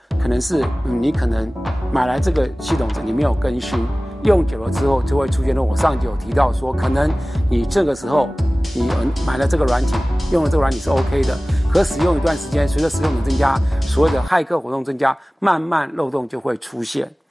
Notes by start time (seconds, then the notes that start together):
0.11 F#3 B3 C#4 E4, kick
0.52 F#3 B3 C#4 E4
0.62 kick, clap
0.88 F#3 B3 C#4 E4
1.14 kick
1.29 F#3 B3 C#4 E4
1.55 F#3 B3 C#4 E4
1.66 kick, clap
1.81 F#3 B3 C#4 F#4
2.17 G3 A3 D4 F#4, kick
2.59 G3 A3 D4 F#4
2.69 kick, clap
2.95 G3 A3 D4 F#4, clap
3.21 kick
3.36 G3 A3 D4 F#4
3.62 G3 A3 D4 F#4
3.73 kick, clap
3.88 G3 A3 D4 G4
4.24 F#2 F#3 A3 C#4 E4, kick
4.66 F#2 F#3 A3 C#4 E4
4.76 kick, clap
5.02 C#2 F#3 A3 C#4 E4
5.28 kick
5.43 F#3 A3 C#4 E4
5.54 C#2
5.69 F#3 A3 C#4 E4
5.80 kick, clap
5.95 F#3 A3 C#4 F#4
6.06 F#1
6.31 G3 B3 C#4 F#4, kick
6.73 E2 G3 B3 C#4 F#4
6.83 kick, clap
7.09 B1 G3 B3 C#4 F#4, clap
7.35 E2, kick
7.50 G3 B3 C#4 F#4
7.61 E1 G3 B3 C#4 F#4
8.02 G3 B3 C#4 A4
8.12 G3 B3 C#4 F#4
8.38 D2 F#3 B3 C#4 E4, kick, shaker
8.64 snare, open hi-hat, shaker
8.80 D2 F#3 B3 C#4 E4
8.90 kick, snare, clap, shaker
9.16 A1 F#3 B3 C#4 E4, open hi-hat, shaker
9.42 kick, shaker
9.57 F#3 B3 C#4 E4, clap
9.68 A1, open hi-hat, shaker
9.83 F#3 B3 C#4 E4
9.94 kick, snare, clap, shaker
10.09 F#3 B3 C#4 F#4
10.20 D1, open hi-hat, shaker
10.45 G3 A3 D4 F#4, kick, shaker
10.71 open hi-hat, shaker
10.87 E2 G3 A3 D4 F#4
10.97 kick, snare, clap, shaker
11.13 snare
11.23 B1 G3 A3 D4 F#4, open hi-hat, shaker
11.49 D2, kick, open hi-hat
11.64 G3 A3 D4 F#4
11.75 E1, open hi-hat, shaker
11.90 G3 A3 D4 F#4, snare
12.00 kick, snare, clap, shaker
12.16 G3 A3 D4 G4
12.27 snare, open hi-hat, shaker
12.52 F#2 F#3 A3 C#4 E4, kick, shaker
12.78 snare, open hi-hat, shaker
12.93 F#2 F#3 A3 C#4 E4
13.04 kick, snare, clap, shaker
13.30 C#2 F#3 A3 C#4 E4, open hi-hat, shaker
13.56 kick, shaker
13.71 F#3 A3 C#4 E4, clap
13.82 C#2, open hi-hat, shaker
13.97 F#3 A3 C#4 E4
14.07 kick, snare, clap, shaker
14.23 F#3 A3 C#4 F#4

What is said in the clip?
可能是，你可能买来这个系统，你没有更新，用久了之后就会出现了。我上集有提到说，可能你这个时候 你嗯买了这个软体，用了这个软体是 OK 的，可使用一段时间，随着使用者增加，所谓的骇客活动增加，慢慢漏洞就会出现。